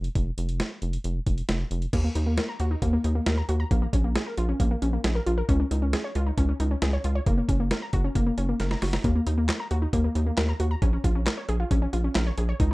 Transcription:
0.04 closed hi-hat
0.15 F1, kick, closed hi-hat
0.38 F1, closed hi-hat
0.49 closed hi-hat
0.60 snare, closed hi-hat
0.82 F1, closed hi-hat
0.93 closed hi-hat
1.04 F1, closed hi-hat
1.27 F1, kick, closed hi-hat
1.38 closed hi-hat
1.49 F1, snare, closed hi-hat
1.71 F1, closed hi-hat
1.82 closed hi-hat
1.93 D#2 A#3, kick, closed hi-hat, crash
2.04 A#3
2.15 D#2 D#4, closed hi-hat
2.26 A#3
2.38 A#4, snare, closed hi-hat
2.49 A#5
2.60 D#2 F#4, closed hi-hat
2.71 D#4
2.82 D#2 A#3, kick, closed hi-hat
2.93 A#3
3.04 D#2 D#4, closed hi-hat
3.15 A#3
3.26 D#2 A#4, snare, closed hi-hat
3.38 A#5
3.49 D#2 F#4, closed hi-hat
3.60 A#5
3.71 A#1 A#3, kick, closed hi-hat
3.82 A#3
3.93 A#1 C#4, kick, closed hi-hat
4.04 A#3
4.15 G#4, snare, closed hi-hat
4.26 A#4
4.38 A#1 F4, closed hi-hat
4.49 C#4
4.60 A#1 A#3, kick, closed hi-hat
4.71 A#3
4.82 A#1 C#4, closed hi-hat
4.93 A#3
5.04 A#1 G#4, snare, closed hi-hat
5.15 A#4
5.26 A#1 F4, closed hi-hat
5.38 A#4
5.49 C#2 C#4, kick, closed hi-hat
5.60 C#4
5.71 C#2 D#4, closed hi-hat
5.82 C#4
5.93 G#4, snare, closed hi-hat
6.04 C#5
6.15 C#2 F4, closed hi-hat
6.27 D#4
6.38 C#2 C#4, kick, closed hi-hat
6.49 C#4
6.60 C#2 D#4, closed hi-hat
6.71 C#4
6.82 C#2 G#4, snare, closed hi-hat
6.93 C#5
7.04 C#2 F4, closed hi-hat
7.15 C#5
7.26 F#1 A#3, kick, closed hi-hat
7.38 A#3
7.49 F#1 C#4, kick, closed hi-hat
7.60 A#3
7.71 A#4, snare, closed hi-hat
7.82 A#5
7.93 F#1 F#4, kick, closed hi-hat
8.04 C#4
8.15 F#1 A#3, kick, closed hi-hat
8.27 A#3
8.38 F#1 C#4, closed hi-hat
8.49 A#3
8.60 F#1 A#4, snare, closed hi-hat
8.71 A#5, snare
8.82 F#1 F#4, snare, open hi-hat
8.93 A#5, snare
9.04 D#2 A#3, kick, closed hi-hat
9.15 A#3
9.27 D#2 D#4, closed hi-hat
9.38 A#3
9.49 A#4, snare, clap, closed hi-hat
9.60 A#5
9.71 D#2 F#4, closed hi-hat
9.82 D#4
9.93 D#2 A#3, kick, closed hi-hat
10.04 A#3
10.15 D#2 D#4, closed hi-hat
10.26 A#3
10.37 D#2 A#4, snare, clap, closed hi-hat
10.49 A#5
10.60 D#2 F#4, closed hi-hat
10.71 A#5
10.82 A#1 C#4, kick, closed hi-hat
10.93 C#4
11.04 A#1 F4, kick, closed hi-hat
11.15 C#4
11.26 A#4, snare, clap, closed hi-hat
11.37 C#5
11.49 A#1 G#4, closed hi-hat
11.60 F4
11.71 A#1 C#4, kick, closed hi-hat
11.82 C#4
11.93 A#1 F4, closed hi-hat
12.04 C#4
12.15 A#1 A#4, snare, clap, closed hi-hat
12.26 C#5
12.38 A#1 G#4, closed hi-hat
12.49 C#5
12.60 C#2 D#4, kick, closed hi-hat

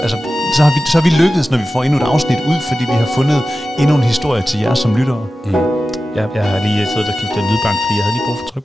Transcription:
Already playing: D#2 A#2 A#3 C#4 D#4 F#4 G#4 A#4 F#5
0.23 A#3 C#4 D#4 F#4 A#4 A#5
1.11 A#3 C#4 D#4 F#4 A#4 G#5
1.56 F#5
1.98 D#2 D#3 B3 C#4 F4 G#4 B4
2.06 F#4
2.87 B3 C#4 F#4 G#4 C#5
3.32 B3 C#4 F#4 G#4 B4
3.76 B3 C#4 F#4 G#4 A#4
4.64 B3 C#4 F#4 G#4 C#5
5.53 D#2 D#3 B3 D#4 F#4 G#4 B4
6.41 B3 D#4 F#4 G#4 B4 F#5
6.85 B3 D#4 F#4 G#4 B4
7.29 B3 D#4 F#4 G#4 B4 A#5
8.17 B3 D#4 F#4 G#4 B4

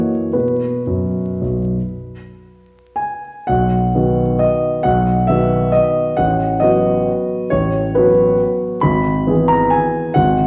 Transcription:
Already playing: E3 A#3 F#4 C#5
0.33 B2 B3 F#4 B4
0.87 F#2
1.41 B1
2.96 G#5
3.47 B1 F#5
3.95 D#3 B3 F#4
4.39 D#5
4.83 B1 F#5
5.27 D#3 B3 F#4 E5
5.72 D#5
6.17 A1 F#5
6.60 F#3 B3 F#4 D#5
7.50 A1 C#5
7.95 F#3 B3 F#4 B4
8.81 G#1 B5
9.27 E3 B3 G#4
9.48 A#5
9.70 G#5
10.14 G#1 F#5

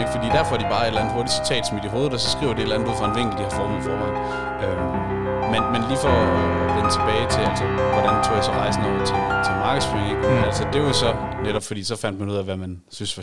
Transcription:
Already playing: C2 G5
0.00 D#5
0.30 G1 G#5
0.63 F5
0.96 C2 G5
1.29 D#5
1.61 F5
1.93 C5
2.25 C2
2.42 G2
2.57 G4
2.74 C5
2.89 G5
3.04 D#6
3.21 G5
3.37 C5
3.52 C2
3.68 C3
3.85 G#4
4.00 C5
4.15 G#5
4.31 F6
4.46 G#5
4.62 C5
4.78 C2
4.94 G2
5.10 G4
5.26 C5
5.42 G5
5.58 D#6
5.74 G5
5.90 C5
6.06 F1 F2
6.21 C3
6.37 G#4
6.53 C5
6.69 G#5
6.84 D#6
7.00 G#5
7.15 C5
7.30 C2
7.45 G2
7.61 G4
7.78 C5
7.93 G5
8.08 D#6
8.23 G5
8.37 C5
8.53 C2
8.69 G2
8.84 G4
8.99 B4
9.14 G5
9.30 F6
9.46 G5
9.61 B4
9.78 C2
9.92 G2
10.09 G4
10.23 C5
10.40 G1
10.56 D2
10.72 G#4
10.88 B4
11.05 C2
11.23 G2
11.38 G4
11.55 C5

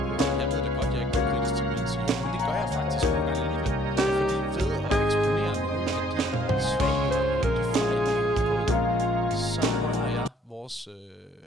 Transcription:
Already playing: C2 C3 F3 G#3 F4 G#4 C#5 F5 G#5 C6
0.18 C#2 G#3 B3 C#4 F4 G#4 A#4 C#5 B5, snare, closed hi-hat
0.25 B4
0.51 closed hi-hat
0.82 C2, kick, closed hi-hat
1.13 C#2 C#3 F#3 A#3 C#4 F4 F#4 A#4 C#5 F5 A#5, kick, closed hi-hat
1.45 closed hi-hat
1.76 A#1, closed hi-hat
2.08 snare, closed hi-hat
2.23 D#5 G#5 C#6
2.39 C#5 F5 F#5 A#5, closed hi-hat
2.55 C5 D#5 F5 G#5
2.71 D2 A#4 C#5 D#5 F#5, closed hi-hat
2.87 G#4 C5 C#5 F5
3.02 D#2 D#3 G3 A#3 C#4 D#4 G4 A#4 C#5 D#5 G5, kick, closed hi-hat
3.35 closed hi-hat
3.66 C2, kick, closed hi-hat
3.96 A#3 D#4 G4 C#5, snare, closed hi-hat
4.29 closed hi-hat
4.60 G1, kick, closed hi-hat
4.90 G#1 G#2 G#3 C4 D#4 G#4 C5 D#5 G#5 C6 D#6, kick, closed hi-hat
5.23 closed hi-hat
5.54 F1, closed hi-hat
5.87 snare
6.16 F#4 C5 D#5, snare
6.32 F4 A#4 C5 F5, mid tom
6.48 C2 F#4 C5 F#5, floor tom
6.65 A#4 D#5 G#5
6.79 C#2 C#3 G#3 C#4 F4 G#4 C#5 F5 G#5 C6, kick, crash
7.11 C5, closed hi-hat
7.43 A#1 A#4, kick, closed hi-hat
7.73 G#3 C#4 E4 G#4 D#5, snare, closed hi-hat
7.81 F4
8.06 snare, closed hi-hat
8.36 A1, kick, closed hi-hat
8.66 A#1 A#2 G#3 C4 C#4 F4 A#4 A#5, kick, closed hi-hat
8.71 C#4 F4
9.00 closed hi-hat
9.31 G#1, closed hi-hat
9.61 A#1 A#2 G#3 D4 F#4 A4 A#4 F#5 G#5 D6, snare, closed hi-hat
9.70 A#4
9.93 closed hi-hat

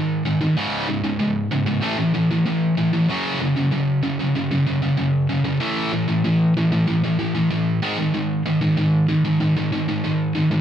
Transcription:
Already playing: G#2 D#3
0.25 G#2 D#3
0.41 G#2 D#3
0.57 C#2 G#2 C#3
0.89 C#2 G#2
1.04 C#2 G#2
1.19 C#2 G#2
1.52 C#2 G#2
1.67 C#2 G#2
1.82 A2 E3 A3
1.98 A2 E3
2.15 A2 E3
2.31 A2 E3
2.46 A2 E3
2.77 A2 E3
2.93 A2 E3
3.09 F#2 C#3 F#3
3.40 F#2 C#3
3.56 F#2 C#3
3.71 F#2 C#3
4.03 F#2 C#3
4.20 F#2 C#3
4.35 F#2 C#3
4.51 F#2 C#3
4.67 F#2 C#3
4.82 F#2 C#3
4.97 F#2 C#3
5.29 F#2 C#3
5.44 F#2 C#3
5.60 A2 E3 A3
5.93 A2 E3
6.08 A2 E3
6.24 A2 E3
6.57 A2 E3
6.72 A2 E3
6.87 A2 E3
7.03 A2 E3
7.19 A2 E3
7.35 A2 E3
7.50 A2 E3
7.83 G#2 D#3 G#3
7.99 G#2 D#3
8.14 G#2 D#3
8.46 G#2 D#3
8.61 G#2 D#3
8.77 G#2 D#3
9.08 G#2 D#3
9.25 G#2 D#3
9.40 G#2 D#3
9.57 G#2 D#3
9.72 G#2 D#3
9.88 G#2 D#3
10.04 G#2 D#3
10.35 G#2 D#3
10.51 G#2 D#3

